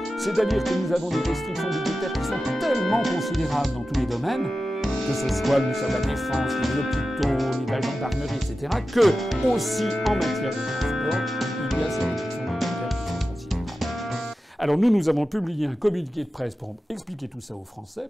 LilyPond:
<<
  \new Staff \with { instrumentName = "Tine electric piano" } { \time 4/4 \key c \dorian \tempo 4 = 100 <bes d' e' a''>2.~ <bes d' e' a''>8 <bes d' ees' g'>8~ | <bes d' ees' g'>2.~ <bes d' ees' g'>8 r8 | <a d' ees' g'>2~ <a d' ees' g'>8 <a d' ees' g'>4. | <c' d' f' a'>2.~ <c' d' f' a'>8 <bes, d' e' a'>8~ |
<bes, d' e' a'>2 <bes d' e' a'>4. <bes, c' ees' g'>8~ | <bes, c' ees' g'>2.~ <bes, c' ees' g'>8 r8 | }
  \new Staff \with { instrumentName = "Alto saxophone" } { \time 4/4 \key c \dorian bes'8 c''8. r8 a'16 a'8 g'4 bes'16 c''16~ | c''2. g4 | a2 c'2 | bes8. a4. r8. g4 |
a4. c'2 a8~ | a8. bes4. r8. bes4 | }
  \new Staff \with { instrumentName = "Cello" } { \clef bass \time 4/4 \key c \dorian r8. c16 c'8 r16 c16 d8 e8 g8 c8 | c16 r8 c16 c'8 r16 c16 r8 c8 r4 | c,16 r8 g,16 c8 r16 c,16 d,8 ees,8 ees,8 a,8 | bes,16 r8 bes,16 bes8 r16 bes,16 r8 bes,8 a,8 c8~ |
c16 r8 c16 c'8 r16 c16 d8 bes,8 c8 f,8 | f,16 r8 f,16 f8 r16 f,16 r8 f,8 ees,8 b,8 | }
  \new DrumStaff \with { instrumentName = "Drums" } \drummode { \time 4/4 hh16 sn16 hh16 bd16 <hh sn>8 hho16 sn16 <hh bd>8 hh16 sn16 <hh sn>16 sn16 <cymc bd>8 | hh16 sn16 hh8 <hh sn>8 <hho bd>16 sn16 <hh bd>8 <hh bd>16 sn16 r4 | <cymc bd>16 sn16 hh16 bd16 <hh sn>8 hho16 sn16 <hh bd>8 hh16 sn16 <hh sn>8 <hh bd>8 | <hh bd>16 sn16 hh8 <hh sn>8 <hho bd>16 sn16 <hh bd>8 <hh bd>16 sn16 <hh sn>16 sn16 <cymc bd>8 |
hh16 sn16 hh16 bd16 <hh sn>8 hho16 sn16 <hh bd>8 hh16 sn16 <hh sn>8 <cymc bd>8 | hh16 sn16 hh8 <hh sn>8 <hho bd>16 sn16 <hh bd>8 <hh bd>16 sn16 <hh sn>16 sn16 hho8 | }
>>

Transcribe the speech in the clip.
c'est-à-dire que nous avons des restrictions budgétaires qui sont tellement considérables dans tous les domaines, que ce soit le ministère de la Défense, les hôpitaux, la gendarmerie, etc., que aussi en matière de transport, il y a ces réductions budgétaires qui sont considérables. Alors nous, nous avons publié un communiqué de presse pour expliquer tout ça aux Français,